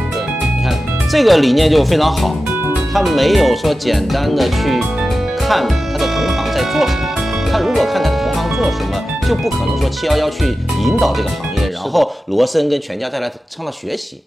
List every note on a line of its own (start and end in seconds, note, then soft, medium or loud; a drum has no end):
0.00 0.12 B4 medium
0.10 0.27 E3 medium
0.10 0.28 B3 medium
0.10 0.27 E4 medium
0.10 0.26 G#4 medium
0.10 0.28 E5 loud
0.10 closed hi-hat medium
0.10 maracas medium
0.27 0.45 B3 soft
0.27 0.45 E4 soft
0.27 0.44 G#4 medium
0.27 0.41 G#5 medium
0.27 high conga medium
0.27 maracas soft
0.40 0.67 B1 medium
0.40 0.84 G#5 medium
0.40 kick medium
0.40 cross-stick medium
0.40 maracas medium
0.58 maracas soft
0.70 0.87 E3 medium
0.70 0.88 B3 medium
0.70 0.86 E4 medium
0.70 0.86 G#4 medium
0.70 kick medium
0.70 cross-stick medium
0.70 closed hi-hat medium
0.70 low conga medium
0.70 maracas medium
0.87 1.12 E1 medium
0.87 1.05 B3 soft
0.87 1.04 E4 medium
0.87 1.04 G#4 soft
0.87 1.00 E5 medium
0.87 maracas soft
1.00 1.85 D5 medium
1.00 kick loud
1.00 maracas medium
1.30 cross-stick medium
1.30 closed hi-hat medium
1.30 high conga medium
1.30 low conga medium
1.30 maracas medium
1.46 1.63 B3 soft
1.46 1.63 E4 soft
1.46 1.62 G#4 medium
1.59 1.73 E1 medium
1.59 kick medium
1.59 maracas medium
1.75 1.87 B1 medium
1.75 cross-stick medium
1.88 2.07 E3 medium
1.88 2.08 E4 medium
1.88 2.09 G#4 medium
1.88 closed hi-hat medium
1.88 high conga medium
1.88 low conga medium
1.88 maracas medium
2.03 2.15 C#2 medium
2.03 maracas soft
2.17 2.43 D2 loud
2.17 2.36 E3 medium
2.17 2.36 A3 medium
2.17 2.37 D4 medium
2.17 2.37 F#4 medium
2.17 kick medium
2.17 cross-stick medium
2.17 maracas loud
2.33 maracas soft
2.46 2.63 E3 medium
2.46 2.64 A3 medium
2.46 2.64 D4 medium
2.46 2.62 F#4 medium
2.46 2.75 B4 loud
2.46 closed hi-hat medium
2.46 low conga medium
2.46 maracas medium
2.63 2.81 A3 soft
2.63 2.81 D4 medium
2.63 2.80 F#4 medium
2.63 high conga medium
2.63 maracas soft
2.75 3.02 A1 medium
2.75 3.05 C#5 loud
2.75 kick medium
2.75 cross-stick medium
2.75 maracas medium
2.93 maracas soft
3.05 3.22 E3 medium
3.05 3.22 A3 medium
3.05 3.21 D4 medium
3.05 3.20 F#4 medium
3.05 3.34 B4 medium
3.05 cross-stick medium
3.05 closed hi-hat soft
3.05 low conga medium
3.05 maracas medium
3.21 3.48 D2 medium
3.21 3.39 A3 soft
3.21 3.39 D4 medium
3.21 muted steel-string acoustic guitar stroke medium
3.21 maracas soft
3.35 3.53 A4 loud
3.35 kick loud
3.35 maracas medium
3.52 maracas soft
3.64 cross-stick medium
3.64 closed hi-hat soft
3.64 high conga medium
3.64 low conga medium
3.64 maracas medium
3.81 3.98 A3 medium
3.81 3.98 D4 medium
3.81 maracas soft
3.94 4.08 D2 medium
3.94 kick medium
3.94 maracas medium
4.10 4.22 A1 medium
4.10 cross-stick medium
4.10 high conga medium
4.10 maracas soft
4.23 4.42 E3 medium
4.23 4.42 A3 medium
4.23 4.43 D4 medium
4.23 4.43 F#4 medium
4.23 high tom medium
4.23 high conga medium
4.23 low conga medium
4.40 4.52 E2 medium
4.40 snare medium
4.52 4.67 A1 medium
4.52 4.71 E3 medium
4.52 4.83 E3 medium
4.52 4.71 A3 medium
4.52 4.85 A3 medium
4.52 4.72 C#4 medium
4.52 4.72 A4 medium
4.52 4.61 C#5 medium
4.52 kick medium
4.52 cross-stick medium
4.52 maracas medium
4.68 4.75 A5 medium
4.68 high conga medium
4.81 4.97 A1 medium
4.81 4.98 E3 medium
4.81 5.40 E3 medium
4.81 4.98 A3 medium
4.81 5.41 B3 medium
4.81 4.97 C#4 medium
4.81 4.96 A4 medium
4.81 4.90 C#6 medium
4.81 closed hi-hat medium
4.81 low conga medium
4.81 maracas medium
4.97 5.24 F#1 medium
4.97 5.15 A3 soft
4.97 5.15 C#4 soft
4.97 5.14 A4 soft
4.97 5.05 A5 medium
4.97 maracas soft
5.10 kick medium
5.10 cross-stick medium
5.10 maracas medium
5.28 5.35 C#5 medium
5.40 5.68 A3 medium
5.40 5.69 C#4 medium
5.40 5.50 E5 medium
5.40 kick medium
5.40 cross-stick medium
5.40 closed hi-hat soft
5.40 low conga medium
5.40 maracas medium
5.56 5.74 A3 soft
5.56 5.74 C#4 soft
5.56 5.73 A4 medium
5.56 maracas soft
5.69 5.84 C#2 medium
5.69 5.98 C#4 medium
5.69 5.98 E4 medium
5.69 5.79 C#5 medium
5.69 kick medium
5.69 high conga medium
5.69 maracas medium
5.87 6.24 A1 medium
5.98 6.15 E3 medium
5.98 6.16 A3 soft
5.98 6.55 C#4 medium
5.98 6.15 C#4 medium
5.98 6.54 E4 loud
5.98 6.13 A4 medium
5.98 6.10 C#6 medium
5.98 cross-stick medium
5.98 closed hi-hat soft
5.98 maracas loud
6.15 6.33 A3 soft
6.15 6.33 C#4 soft
6.15 6.32 A4 medium
6.15 6.24 C#6 medium
6.15 high conga medium
6.28 6.55 A1 medium
6.28 6.38 C#6 medium
6.28 kick medium
6.28 maracas medium
6.45 6.53 C#5 medium
6.45 cross-stick medium
6.57 6.77 E3 medium
6.57 6.77 A3 medium
6.57 7.13 C#4 medium
6.57 6.78 C#4 medium
6.57 7.13 F#4 loud
6.57 6.78 A4 medium
6.57 6.67 E5 medium
6.57 closed hi-hat soft
6.57 high conga medium
6.57 low conga medium
6.57 maracas medium
6.73 6.82 A5 medium
6.73 high conga medium
6.73 maracas soft
6.87 7.02 A1 loud
6.87 6.97 C#5 medium
6.87 kick medium
6.87 cross-stick medium
6.87 maracas medium
7.03 7.11 A5 medium
7.03 high conga medium
7.16 7.31 A1 medium
7.16 7.33 E3 medium
7.16 7.33 A3 medium
7.16 7.64 C#4 medium
7.16 7.33 C#4 medium
7.16 7.65 E4 loud
7.16 7.31 A4 medium
7.16 7.26 C#6 medium
7.16 closed hi-hat soft
7.16 low conga medium
7.16 maracas medium
7.32 7.60 F#1 medium
7.32 7.51 A3 soft
7.32 7.50 C#4 soft
7.32 7.49 A4 medium
7.32 7.40 C#6 medium
7.32 maracas soft
7.46 kick medium
7.46 cross-stick medium
7.46 maracas medium
7.63 7.78 B3 medium
7.63 7.77 D4 medium
7.75 8.37 A3 medium
7.75 8.36 C#4 loud
7.75 7.85 E5 medium
7.75 cross-stick medium
7.75 closed hi-hat soft
7.75 low conga medium
7.75 maracas medium
7.90 8.09 A3 soft
7.90 8.09 C#4 soft
7.90 8.08 A4 medium
7.90 maracas soft
8.05 8.19 C#2 medium
8.05 8.14 C#5 medium
8.05 kick medium
8.05 high conga medium
8.05 maracas medium
8.22 8.59 A1 medium
8.33 8.50 E3 soft
8.33 8.94 E3 medium
8.33 8.50 A3 medium
8.33 8.94 A3 medium
8.33 8.48 A4 medium
8.33 muted clean electric guitar stroke medium
8.33 muted steel-string acoustic guitar stroke medium
8.33 cross-stick medium
8.33 closed hi-hat soft
8.33 maracas medium
8.49 8.68 A3 soft
8.49 8.67 C#4 soft
8.49 8.66 A4 medium
8.49 8.58 C#6 medium
8.49 high conga medium
8.63 8.90 A1 medium
8.63 8.72 C#6 medium
8.63 kick medium
8.63 maracas medium
8.80 cross-stick medium
8.92 9.12 E3 medium
8.92 9.12 A3 medium
8.92 9.13 C#4 medium
8.92 9.13 A4 medium
8.92 9.02 E5 medium
8.92 closed hi-hat soft
8.92 high conga medium
8.92 low conga medium
9.09 9.16 A5 medium
9.09 high conga medium
9.09 maracas soft
9.21 9.36 E1 medium
9.21 9.41 E3 medium
9.21 9.41 B3 medium
9.21 9.41 E4 medium
9.21 9.41 G#4 medium
9.21 9.32 B4 medium
9.21 kick medium
9.21 cross-stick medium
9.21 maracas medium
9.39 9.46 G#5 medium
9.39 high conga medium
9.49 9.66 E1 medium
9.49 9.67 E3 medium
9.49 9.67 B3 medium
9.49 9.66 E4 medium
9.49 9.65 G#4 medium
9.49 9.61 B5 medium
9.49 closed hi-hat soft
9.49 low conga medium
9.49 maracas medium
9.66 9.94 C#2 medium
9.66 9.85 B3 soft
9.66 9.84 E4 soft
9.66 9.84 G#4 medium
9.66 9.75 B5 medium
9.66 maracas soft
9.81 kick medium
9.81 cross-stick medium
9.81 maracas medium
9.97 10.04 B4 medium
10.10 10.20 E5 medium
10.10 kick medium
10.10 cross-stick medium
10.10 closed hi-hat soft
10.10 low conga medium
10.10 maracas medium
10.26 10.44 B3 medium
10.26 10.43 E4 soft
10.26 10.43 G#4 medium
10.26 maracas soft
10.40 10.54 G#1 medium
10.40 10.49 B4 medium
10.40 kick medium
10.40 high conga medium
10.40 maracas medium
10.56 10.93 E1 medium
10.68 10.85 E3 medium
10.68 10.85 B3 medium
10.68 10.84 E4 medium
10.68 10.83 G#4 medium
10.68 10.78 B5 medium
10.68 cross-stick medium
10.68 closed hi-hat soft
10.68 maracas medium
10.84 11.03 B3 soft
10.84 11.02 E4 medium
10.84 11.02 G#4 medium
10.84 10.92 B5 medium
10.84 high conga medium
10.98 11.25 C#2 medium
10.98 11.07 B5 medium
10.98 kick medium
10.98 maracas medium
11.15 11.22 B4 medium
11.15 cross-stick medium
11.26 11.46 E3 medium
11.26 11.47 B3 medium
11.26 11.47 E4 medium
11.26 11.47 G#4 medium
11.26 11.37 E5 medium
11.26 closed hi-hat soft
11.26 high conga medium
11.26 low conga medium
11.26 maracas medium
11.44 11.51 G#5 medium
11.44 high conga medium
11.44 maracas soft
11.56 11.70 D2 medium
11.56 11.70 E3 medium
11.56 11.70 A3 medium
11.56 11.70 E4 medium
11.56 11.70 F#4 medium
11.56 11.66 D5 medium
11.56 kick medium
11.56 cross-stick medium
11.56 low conga medium
11.56 maracas medium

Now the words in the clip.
对，你看、这个理念就非常好，他没有说简单的去看他的同行在做什么。他如果看他的同行做什么，就不可能说七幺幺去引导这个行业，然后罗森跟全家再来向他学习。